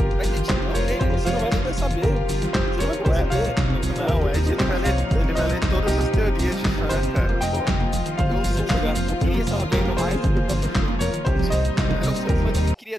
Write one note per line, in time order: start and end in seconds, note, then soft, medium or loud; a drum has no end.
0.00 0.17 G1 loud
0.00 9.17 C3 medium
0.00 11.22 F3 medium
0.00 3.02 F4 medium
0.00 0.46 G4 medium
0.00 0.50 A#4 medium
0.11 0.23 F4 medium
0.11 closed hi-hat soft
0.24 0.42 G1 medium
0.24 0.32 F3 medium
0.24 open hi-hat loud
0.24 cabasa medium
0.37 0.41 D#3 medium
0.37 closed hi-hat medium
0.37 cabasa soft
0.48 0.59 F1 loud
0.48 0.57 F3 medium
0.48 0.74 G4 medium
0.48 0.75 C5 loud
0.48 kick loud
0.48 snare loud
0.48 clap loud
0.48 closed hi-hat medium
0.48 cabasa soft
0.62 0.74 F4 medium
0.62 closed hi-hat soft
0.74 0.93 F1 loud
0.74 0.83 F3 medium
0.74 1.00 A#4 medium
0.74 1.01 C#5 medium
0.74 open hi-hat medium
0.74 cabasa medium
0.88 0.93 D#3 medium
0.88 closed hi-hat medium
0.88 cabasa soft
0.99 1.19 F2 loud
0.99 1.09 F3 medium
0.99 1.25 G4 medium
0.99 1.27 C5 loud
0.99 kick loud
0.99 closed hi-hat medium
0.99 cabasa soft
1.14 1.25 F4 medium
1.14 closed hi-hat soft
1.25 1.45 F1 medium
1.25 1.34 F3 medium
1.25 2.00 C#5 medium
1.25 2.05 F5 loud
1.25 open hi-hat loud
1.25 cabasa medium
1.39 1.44 D#3 medium
1.39 closed hi-hat medium
1.39 cabasa soft
1.52 1.70 F1 medium
1.52 1.60 F3 medium
1.52 kick loud
1.52 snare loud
1.52 clap loud
1.52 closed hi-hat medium
1.52 cabasa soft
1.65 1.77 F4 medium
1.65 closed hi-hat soft
1.78 1.96 F1 loud
1.78 1.86 F3 medium
1.78 open hi-hat medium
1.78 cabasa medium
1.90 1.95 D#3 medium
1.90 closed hi-hat medium
1.90 cabasa soft
2.02 2.22 G1 loud
2.02 2.11 F3 medium
2.02 2.52 G4 medium
2.02 2.55 A#4 medium
2.02 kick loud
2.02 closed hi-hat medium
2.02 cabasa soft
2.16 2.28 F4 medium
2.16 closed hi-hat soft
2.29 2.47 G1 medium
2.29 2.37 F3 medium
2.29 open hi-hat loud
2.29 cabasa medium
2.42 2.46 D#3 medium
2.42 snare soft
2.42 closed hi-hat medium
2.42 cabasa soft
2.53 2.64 F1 loud
2.53 2.62 F3 medium
2.53 2.79 G4 medium
2.53 2.80 C5 loud
2.53 kick loud
2.53 snare loud
2.53 clap loud
2.53 closed hi-hat medium
2.53 cabasa soft
2.67 2.79 F4 medium
2.67 closed hi-hat soft
2.79 2.90 F1 loud
2.79 2.88 F3 medium
2.79 3.05 A#4 medium
2.79 3.06 C#5 medium
2.79 open hi-hat medium
2.79 cabasa medium
2.93 2.98 D#3 medium
2.93 closed hi-hat medium
2.93 cabasa soft
3.05 3.24 C2 loud
3.05 3.14 C3 medium
3.05 7.12 D#4 medium
3.05 3.30 G4 medium
3.05 3.32 C5 loud
3.05 kick loud
3.05 closed hi-hat medium
3.05 cabasa soft
3.19 3.30 C4 medium
3.19 closed hi-hat soft
3.30 3.50 C2 loud
3.30 3.39 C3 medium
3.30 4.05 C#5 medium
3.30 4.10 F5 loud
3.30 open hi-hat loud
3.30 cabasa medium
3.44 3.49 A#2 medium
3.44 closed hi-hat medium
3.44 cabasa soft
3.57 3.76 C2 loud
3.57 3.65 C3 medium
3.57 kick loud
3.57 snare loud
3.57 clap loud
3.57 closed hi-hat medium
3.57 cabasa soft
3.70 3.82 C4 medium
3.70 closed hi-hat soft
3.83 3.92 C2 medium
3.83 3.91 C3 medium
3.83 open hi-hat medium
3.83 cabasa medium
3.96 4.00 A#2 medium
3.96 closed hi-hat medium
3.96 cabasa soft
4.07 4.27 D#2 loud
4.07 4.16 C3 medium
4.07 4.57 G4 medium
4.07 4.61 A#4 medium
4.07 kick loud
4.07 closed hi-hat medium
4.07 cabasa soft
4.21 4.33 C4 medium
4.21 closed hi-hat soft
4.34 4.52 D#2 loud
4.34 4.42 C3 medium
4.34 open hi-hat loud
4.34 cabasa medium
4.47 4.52 A#2 medium
4.47 closed hi-hat medium
4.47 cabasa soft
4.58 4.69 C2 loud
4.58 4.68 C3 medium
4.58 4.84 G4 medium
4.58 4.85 C5 loud
4.58 kick loud
4.58 snare loud
4.58 clap loud
4.58 closed hi-hat medium
4.58 cabasa soft
4.73 4.84 C4 medium
4.73 closed hi-hat soft
4.84 5.04 C2 loud
4.84 4.93 C3 medium
4.84 5.34 C#5 medium
4.84 5.38 F5 loud
4.84 open hi-hat medium
4.84 cabasa medium
4.98 5.03 A#2 medium
4.98 closed hi-hat medium
4.98 cabasa soft
5.11 5.29 G1 loud
5.11 5.19 C3 medium
5.11 kick loud
5.11 closed hi-hat soft
5.11 cabasa soft
5.24 5.36 C4 medium
5.24 closed hi-hat soft
5.35 5.55 C2 medium
5.35 5.44 C3 medium
5.35 5.85 C5 medium
5.35 5.89 D#5 loud
5.35 open hi-hat loud
5.35 cabasa medium
5.49 5.54 A#2 medium
5.49 closed hi-hat soft
5.49 cabasa soft
5.62 5.81 C2 medium
5.62 5.70 C3 medium
5.62 kick loud
5.62 snare loud
5.62 clap loud
5.62 closed hi-hat soft
5.62 cabasa soft
5.75 5.87 C4 medium
5.75 closed hi-hat soft
5.87 6.06 C2 loud
5.87 5.96 C3 medium
5.87 6.87 D#4 medium
5.87 6.86 G4 loud
5.87 open hi-hat medium
5.87 cabasa medium
6.01 6.05 A#2 medium
6.01 closed hi-hat soft
6.01 cabasa soft
6.14 6.32 G1 medium
6.14 6.21 C3 medium
6.14 kick loud
6.14 closed hi-hat soft
6.14 cabasa soft
6.26 6.38 C4 medium
6.26 closed hi-hat soft
6.39 6.48 C2 loud
6.39 6.51 C3 medium
6.39 open hi-hat loud
6.39 cabasa medium
6.52 6.64 G3 medium
6.52 snare soft
6.52 closed hi-hat medium
6.52 cabasa soft
6.65 6.74 G1 medium
6.65 6.77 C4 medium
6.65 kick loud
6.65 snare loud
6.65 clap loud
6.65 closed hi-hat medium
6.65 cabasa soft
6.78 6.86 G2 loud
6.78 closed hi-hat soft
6.89 7.09 G1 medium
6.89 6.98 C3 medium
6.89 7.39 G4 medium
6.89 7.43 C5 loud
6.89 open hi-hat medium
6.89 cabasa medium
7.03 7.15 C3 medium
7.03 closed hi-hat soft
7.03 cabasa soft
7.16 7.34 F1 loud
7.16 7.24 F3 medium
7.16 11.22 F4 medium
7.16 kick loud
7.16 closed hi-hat soft
7.16 cabasa soft
7.29 7.41 A#3 loud
7.29 closed hi-hat soft
7.41 7.60 F1 medium
7.41 7.50 F3 medium
7.41 8.15 D#5 medium
7.41 8.21 G5 loud
7.41 open hi-hat loud
7.41 cabasa medium
7.55 7.59 D#3 medium
7.55 closed hi-hat soft
7.55 cabasa soft
7.67 7.86 F1 medium
7.67 7.75 F3 medium
7.67 kick loud
7.67 snare loud
7.67 clap loud
7.67 closed hi-hat medium
7.67 cabasa soft
7.80 7.92 A#3 loud
7.80 closed hi-hat soft
7.93 8.02 F1 medium
7.93 8.01 F3 medium
7.93 open hi-hat medium
7.93 cabasa medium
8.06 8.11 D#3 medium
8.06 closed hi-hat soft
8.06 cabasa soft
8.17 8.37 G1 loud
8.17 8.27 F3 medium
8.17 8.67 C5 medium
8.17 8.67 F5 loud
8.17 kick loud
8.17 closed hi-hat medium
8.17 cabasa soft
8.31 8.43 A#3 loud
8.31 closed hi-hat soft
8.44 8.63 G1 loud
8.44 8.52 F3 medium
8.44 open hi-hat loud
8.44 cabasa medium
8.57 8.62 D#3 medium
8.57 closed hi-hat medium
8.57 cabasa soft
8.69 8.79 F1 loud
8.69 8.78 F3 medium
8.69 9.06 C5 medium
8.69 9.05 F5 loud
8.69 kick loud
8.69 snare loud
8.69 clap loud
8.69 closed hi-hat medium
8.69 cabasa soft
8.83 8.95 A#3 loud
8.83 closed hi-hat soft
8.96 9.14 F1 loud
8.96 9.03 F3 medium
8.96 open hi-hat medium
8.96 cabasa medium
9.08 9.13 D#3 medium
9.08 closed hi-hat medium
9.08 cabasa soft
9.21 9.40 F2 loud
9.21 9.29 F3 medium
9.21 11.24 A#3 medium
9.21 kick loud
9.21 closed hi-hat medium
9.21 cabasa soft
9.34 9.46 A#3 loud
9.34 closed hi-hat soft
9.47 9.65 F1 medium
9.47 9.55 F3 medium
9.47 open hi-hat loud
9.47 cabasa medium
9.60 9.64 D#3 medium
9.60 closed hi-hat soft
9.60 cabasa soft
9.71 9.91 F1 medium
9.71 9.80 F3 medium
9.71 9.97 G4 medium
9.71 9.98 A#4 medium
9.71 kick loud
9.71 snare loud
9.71 clap medium
9.71 closed hi-hat medium
9.71 cabasa soft
9.85 9.97 A#3 loud
9.85 closed hi-hat soft
9.97 10.16 F1 loud
9.97 10.06 F3 medium
9.97 10.97 G#4 medium
9.97 11.03 C5 loud
9.97 open hi-hat medium
9.97 cabasa medium
10.11 10.16 D#3 medium
10.11 closed hi-hat medium
10.11 cabasa soft
10.24 10.42 G1 loud
10.24 10.32 F3 medium
10.24 kick loud
10.24 closed hi-hat medium
10.24 cabasa soft
10.37 10.48 A#3 loud
10.37 closed hi-hat soft
10.49 10.68 G1 medium
10.49 10.57 F3 medium
10.49 open hi-hat loud
10.49 cabasa medium
10.62 10.67 D#3 medium
10.62 snare soft
10.62 closed hi-hat medium
10.62 cabasa soft
10.75 10.84 F1 loud
10.75 10.83 F3 medium
10.75 kick loud
10.75 snare loud
10.75 clap loud
10.75 closed hi-hat medium
10.75 cabasa soft
10.88 11.00 A#3 loud
10.88 closed hi-hat soft
10.99 11.10 F1 loud
10.99 11.09 F3 medium
10.99 11.25 A#4 medium
10.99 11.26 C#5 loud
10.99 open hi-hat loud
10.99 cabasa medium
11.14 11.18 D#3 medium
11.14 closed hi-hat medium
11.14 cabasa soft
11.25 11.45 C2 loud
11.25 11.34 C3 medium
11.25 12.74 G3 medium
11.25 12.74 C4 medium
11.25 12.74 D#4 medium
11.25 11.51 G4 medium
11.25 11.49 C5 loud
11.25 kick loud
11.25 closed hi-hat medium
11.25 cabasa soft
11.39 11.51 F3 loud
11.39 closed hi-hat soft
11.50 11.70 C2 loud
11.50 11.60 C3 medium
11.50 12.25 C5 medium
11.50 12.30 D#5 loud
11.50 open hi-hat loud
11.50 cabasa medium
11.65 11.70 A#2 medium
11.65 closed hi-hat medium
11.65 cabasa soft
11.78 11.96 C2 medium
11.78 11.85 C3 medium
11.78 kick loud
11.78 snare loud
11.78 clap medium
11.78 closed hi-hat medium
11.78 cabasa soft
11.90 12.02 F3 loud
11.90 closed hi-hat soft
12.03 12.12 C2 medium
12.03 12.11 C3 medium
12.03 open hi-hat loud
12.03 cabasa medium
12.16 12.21 A#2 medium
12.16 closed hi-hat medium
12.16 cabasa soft
12.27 12.47 D#2 loud
12.27 12.37 C3 medium
12.27 12.74 G4 medium
12.27 12.74 A#4 medium
12.27 kick loud
12.27 closed hi-hat medium
12.27 cabasa soft
12.42 12.54 F3 loud
12.42 closed hi-hat soft
12.54 12.73 D#2 loud
12.54 12.62 C3 medium
12.54 open hi-hat loud
12.54 cabasa medium
12.67 12.72 A#2 medium
12.67 closed hi-hat medium
12.67 cabasa soft